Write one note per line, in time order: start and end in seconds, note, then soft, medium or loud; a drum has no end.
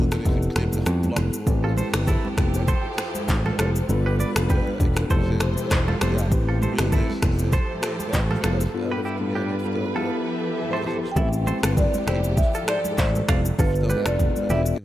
0.00 0.17 E1 medium
0.00 0.23 B3 medium
0.00 0.23 D4 medium
0.00 0.24 F4 medium
0.00 0.24 A4 medium
0.12 finger snap medium
0.12 cross-stick medium
0.12 shaker medium
0.25 0.48 F1 loud
0.25 1.10 B3 medium
0.25 1.10 E4 medium
0.25 1.10 G4 medium
0.25 1.10 A4 loud
0.25 kick loud
0.25 shaker medium
0.42 shaker medium
0.56 0.68 E1 medium
0.56 finger snap medium
0.56 cross-stick medium
0.56 shaker soft
0.72 0.83 F1 medium
0.72 high conga medium
0.72 shaker medium
0.86 1.08 F2 loud
0.86 finger snap medium
0.86 cross-stick medium
0.86 shaker medium
1.03 high conga medium
1.03 shaker soft
1.16 1.29 F1 medium
1.16 1.35 B3 medium
1.16 1.35 E4 medium
1.16 1.35 G4 medium
1.16 1.35 A4 medium
1.16 finger snap medium
1.16 cross-stick medium
1.16 high conga medium
1.16 low conga medium
1.16 shaker medium
1.33 shaker loud
1.47 1.81 A1 loud
1.47 2.37 A3 medium
1.47 2.37 C4 medium
1.47 1.90 C4 medium
1.47 1.90 E4 medium
1.47 3.87 G4 medium
1.47 1.90 G4 medium
1.47 1.90 B4 loud
1.47 kick loud
1.47 low conga medium
1.47 shaker medium
1.64 1.73 F4 medium
1.64 1.72 A4 medium
1.77 1.88 A4 medium
1.77 1.88 C5 medium
1.77 high conga medium
1.77 shaker medium
1.94 2.16 G1 medium
1.94 2.35 C4 medium
1.94 2.35 E4 medium
1.94 2.35 G4 medium
1.94 2.35 B4 medium
1.94 finger snap loud
1.94 cross-stick loud
1.94 shaker medium
2.07 2.27 E4 medium
2.07 2.27 A4 medium
2.07 kick loud
2.07 low conga medium
2.07 shaker medium
2.25 high conga medium
2.37 2.72 F1 medium
2.37 3.88 F3 medium
2.37 2.66 B3 medium
2.37 2.66 E4 medium
2.37 3.88 E4 medium
2.37 2.66 G4 medium
2.37 3.88 A4 medium
2.37 2.66 A4 medium
2.37 3.88 C5 medium
2.37 finger snap medium
2.37 kick loud
2.37 cross-stick medium
2.37 low conga medium
2.37 shaker medium
2.54 shaker medium
2.68 2.88 A4 medium
2.68 2.87 C5 medium
2.68 kick loud
2.68 shaker medium
2.98 finger snap medium
2.98 cross-stick medium
2.98 shaker soft
3.15 high conga medium
3.15 shaker medium
3.28 3.51 A1 medium
3.28 kick medium
3.28 clap medium
3.28 shaker medium
3.46 3.55 F4 medium
3.46 3.54 A4 medium
3.46 high conga medium
3.59 3.81 F1 loud
3.59 3.77 B3 medium
3.59 3.77 E4 medium
3.59 3.70 F4 medium
3.59 3.77 G4 medium
3.59 3.70 A4 medium
3.59 3.77 A4 medium
3.59 finger snap medium
3.59 cross-stick loud
3.59 high conga medium
3.59 shaker medium
3.76 shaker medium
3.89 4.23 G1 loud
3.89 5.09 G3 medium
3.89 4.32 B3 medium
3.89 4.32 D4 medium
3.89 5.09 F4 medium
3.89 4.32 F4 medium
3.89 4.33 A4 loud
3.89 5.09 B4 medium
3.89 low conga medium
3.89 shaker medium
4.06 4.15 G4 medium
4.06 4.15 B4 medium
4.19 4.31 B4 medium
4.19 4.30 D5 medium
4.19 high conga medium
4.19 shaker medium
4.36 4.58 F1 medium
4.36 4.77 B3 medium
4.36 4.77 D4 medium
4.36 4.77 F4 medium
4.36 4.77 A4 medium
4.36 finger snap loud
4.36 cross-stick loud
4.36 shaker medium
4.50 4.70 G4 medium
4.50 4.69 B4 medium
4.50 kick loud
4.50 low conga medium
4.50 shaker medium
4.67 high conga medium
4.80 5.02 E1 medium
4.80 5.08 B3 medium
4.80 5.08 D4 medium
4.80 5.08 F4 medium
4.80 5.09 A4 medium
4.80 kick loud
4.80 low conga medium
4.80 shaker medium
4.96 finger snap medium
4.96 cross-stick medium
4.96 shaker medium
5.10 5.55 F1 loud
5.10 5.95 B2 medium
5.10 6.30 F3 medium
5.10 6.30 E4 medium
5.10 5.95 E4 medium
5.10 7.20 G4 medium
5.10 5.95 G4 medium
5.10 6.30 A4 medium
5.10 5.95 A4 loud
5.10 5.30 A4 medium
5.10 6.30 C5 medium
5.10 5.30 C5 medium
5.10 kick loud
5.10 shaker medium
5.40 finger snap medium
5.40 cross-stick loud
5.40 shaker soft
5.57 high conga medium
5.57 shaker medium
5.71 5.93 E1 medium
5.71 finger snap medium
5.71 kick medium
5.71 cross-stick medium
5.71 clap medium
5.71 shaker medium
5.88 5.97 F4 medium
5.88 5.97 A4 medium
5.88 high conga medium
6.01 6.32 F1 medium
6.01 6.20 B3 medium
6.01 6.20 E4 medium
6.01 6.20 G4 medium
6.01 6.20 A4 medium
6.01 6.13 A4 medium
6.01 6.12 C5 medium
6.01 finger snap medium
6.01 cross-stick loud
6.01 high conga medium
6.01 shaker medium
6.18 shaker medium
6.32 6.66 A1 loud
6.32 7.22 A3 medium
6.32 6.75 C4 medium
6.32 7.22 C4 medium
6.32 6.75 E4 medium
6.32 6.75 G4 medium
6.32 6.75 B4 loud
6.32 kick loud
6.32 low conga medium
6.32 shaker medium
6.49 6.58 F4 medium
6.49 6.57 A4 medium
6.62 6.73 A4 medium
6.62 6.73 C5 medium
6.62 high conga medium
6.62 shaker medium
6.78 7.01 G1 medium
6.78 7.19 C4 medium
6.78 7.19 E4 medium
6.78 7.20 G4 medium
6.78 7.20 B4 medium
6.78 finger snap loud
6.78 cross-stick loud
6.78 shaker medium
6.92 7.12 E4 medium
6.92 7.12 A4 medium
6.92 kick loud
6.92 low conga medium
6.92 shaker medium
7.10 high conga medium
7.22 7.57 F1 medium
7.22 8.72 F3 medium
7.22 7.51 B3 medium
7.22 8.72 E4 medium
7.22 7.51 E4 medium
7.22 8.72 G4 medium
7.22 7.51 G4 medium
7.22 8.72 A4 medium
7.22 7.51 A4 medium
7.22 8.73 C5 medium
7.22 finger snap medium
7.22 kick loud
7.22 cross-stick medium
7.22 low conga medium
7.22 shaker medium
7.39 shaker medium
7.52 7.73 A4 medium
7.52 7.72 C5 medium
7.52 kick loud
7.52 shaker medium
7.83 finger snap medium
7.83 cross-stick medium
7.83 shaker medium
8.00 high conga medium
8.00 shaker medium
8.13 8.36 A1 medium
8.13 kick medium
8.13 clap medium
8.13 shaker medium
8.31 8.40 F4 medium
8.31 8.39 A4 medium
8.31 high conga medium
8.44 8.66 F1 loud
8.44 8.62 B3 medium
8.44 8.62 E4 medium
8.44 8.55 F4 medium
8.44 8.62 G4 medium
8.44 8.62 A4 medium
8.44 8.55 A4 medium
8.44 finger snap medium
8.44 cross-stick loud
8.44 high conga medium
8.44 shaker medium
8.60 shaker medium
8.74 9.17 G2 medium
8.74 9.94 G3 medium
8.74 9.17 B3 medium
8.74 9.17 D4 medium
8.74 9.94 F4 medium
8.74 9.17 F4 medium
8.74 9.17 A4 loud
8.74 11.14 B4 medium
8.92 9.00 G4 medium
8.92 9.00 B4 medium
9.05 9.16 E4 medium
9.05 9.15 G4 medium
9.20 9.61 G2 medium
9.20 9.62 B3 medium
9.20 9.62 D4 medium
9.20 9.62 F4 medium
9.20 9.62 A4 medium
9.35 9.55 D4 medium
9.35 9.54 G4 medium
9.65 9.93 G2 medium
9.65 9.93 B3 medium
9.65 9.93 D4 medium
9.65 9.93 F4 medium
9.65 9.93 A4 medium
9.95 10.79 F3 medium
9.95 11.15 F3 medium
9.95 10.80 B3 medium
9.95 10.80 E4 medium
9.95 10.15 F4 medium
9.95 11.15 G4 medium
9.95 10.80 G4 medium
9.95 11.15 A4 medium
9.95 10.80 A4 loud
9.95 10.15 A4 medium
9.95 11.15 E5 medium
10.73 10.82 A4 medium
10.73 10.82 C5 medium
10.86 11.04 F3 medium
10.86 11.04 B3 medium
10.86 11.04 E4 medium
10.86 11.05 G4 medium
10.86 11.05 A4 medium
10.86 10.98 A4 medium
10.86 10.97 C5 medium
11.12 11.17 G5 medium
11.16 11.51 A1 loud
11.16 12.07 A3 medium
11.16 11.59 C4 medium
11.16 12.07 C4 medium
11.16 11.59 E4 medium
11.16 11.28 E4 medium
11.16 11.59 G4 medium
11.16 13.57 G4 medium
11.16 11.27 A4 medium
11.16 11.60 B4 loud
11.16 11.74 E5 loud
11.16 kick loud
11.16 low conga medium
11.16 shaker medium
11.33 shaker medium
11.46 11.58 A4 medium
11.46 11.58 C5 medium
11.46 high conga medium
11.46 shaker medium
11.63 11.86 G1 medium
11.63 12.04 C4 medium
11.63 12.04 E4 medium
11.63 11.73 F4 medium
11.63 12.04 G4 medium
11.63 11.72 A4 medium
11.63 12.04 B4 medium
11.63 finger snap loud
11.63 cross-stick loud
11.63 shaker medium
11.77 12.09 D5 loud
11.77 kick loud
11.77 low conga medium
11.77 shaker medium
11.94 high conga medium
11.94 shaker medium
12.07 12.42 F1 loud
12.07 13.58 F3 medium
12.07 12.35 B3 medium
12.07 12.35 E4 medium
12.07 13.57 E4 medium
12.07 12.19 E4 medium
12.07 12.35 G4 medium
12.07 12.18 G4 medium
12.07 13.57 A4 medium
12.07 12.36 A4 medium
12.07 12.39 C5 loud
12.07 finger snap medium
12.07 cross-stick medium
12.07 low conga medium
12.07 shaker medium
12.24 shaker medium
12.37 12.69 E5 loud
12.37 kick loud
12.37 shaker medium
12.54 12.64 F4 medium
12.54 12.63 A4 medium
12.54 shaker medium
12.68 12.79 A4 medium
12.68 12.79 C5 medium
12.68 12.99 D5 loud
12.68 finger snap medium
12.68 cross-stick loud
12.68 shaker soft
12.84 high conga medium
12.84 shaker loud
12.98 13.20 A1 medium
12.98 13.42 C5 loud
12.98 13.10 C5 medium
12.98 13.09 E5 medium
12.98 kick loud
12.98 clap loud
12.98 shaker medium
13.15 high conga medium
13.15 shaker medium
13.28 13.51 F1 loud
13.28 13.47 B3 medium
13.28 13.47 E4 medium
13.28 13.47 G4 medium
13.28 13.47 A4 medium
13.28 13.40 D5 medium
13.28 13.39 F5 medium
13.28 finger snap medium
13.28 kick loud
13.28 cross-stick loud
13.28 high conga medium
13.28 shaker medium
13.45 shaker loud
13.59 13.93 G1 loud
13.59 14.78 G3 medium
13.59 14.02 B3 loud
13.59 14.02 D4 medium
13.59 14.78 F4 medium
13.59 14.02 F4 medium
13.59 13.70 F4 medium
13.59 14.02 A4 loud
13.59 13.70 A4 medium
13.59 13.88 B4 medium
13.59 kick loud
13.59 low conga medium
13.59 shaker medium
13.75 shaker medium
13.89 14.01 G4 medium
13.89 14.00 B4 medium
13.89 14.07 B4 medium
13.89 high conga medium
13.89 shaker medium
14.06 14.28 F1 medium
14.06 14.47 B3 medium
14.06 14.47 D4 medium
14.06 14.47 F4 medium
14.06 14.15 F4 medium
14.06 14.47 A4 medium
14.06 14.15 A4 medium
14.06 14.51 D5 medium
14.06 finger snap loud
14.06 cross-stick loud
14.06 shaker medium
14.19 kick loud
14.19 low conga medium
14.19 shaker medium
14.36 high conga medium
14.36 shaker medium
14.50 14.72 E1 medium
14.50 14.78 B3 medium
14.50 14.78 D4 medium
14.50 14.61 E4 medium
14.50 14.78 F4 medium
14.50 14.61 G4 medium
14.50 14.78 A4 medium
14.50 14.78 E5 medium
14.50 low conga medium
14.50 shaker medium
14.66 shaker medium